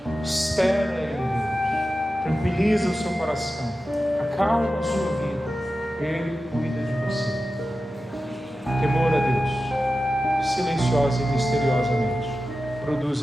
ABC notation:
X:1
M:4/4
L:1/16
Q:1/4=56
K:Eb
V:1 name="Flute"
e4 g4 f6 d2 | c4 B3 z e6 z2 | a4 g4 f6 ^d2 |]
V:2 name="Grand piano"
E,,2 B,2 G2 E2 E,,2 B,2 B2 D2 | E,,2 G,2 B2 E2 B,,2 G,2 B2 E2 | C,,2 A,2 c2 E2 =B,,,2 =A,2 =A2 ^D2 |]